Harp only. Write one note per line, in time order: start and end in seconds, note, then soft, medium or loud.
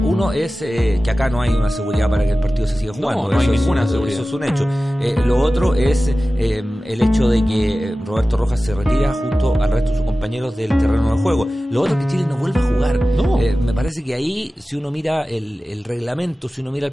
0.00 2.96 A3 medium
0.00 0.89 B3 medium
1.47 4.18 D#4 medium
3.32 6.22 C#4 medium
5.17 8.27 B3 medium
7.01 10.34 A3 medium
8.86 11.56 D#4 medium
10.70 13.60 C#4 medium
12.55 13.88 B3 medium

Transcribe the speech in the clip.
Uno es eh, que acá no hay una seguridad para que el partido se siga No, jugando. no hay Eso es ninguna un- seguridad. Eso es un hecho. Eh, lo otro es eh, el hecho de que Roberto Rojas se retira junto al resto de sus compañeros del terreno de juego. Lo otro es que Chile no vuelva a jugar. No. Eh, me parece que ahí, si uno mira el, el reglamento, si uno mira el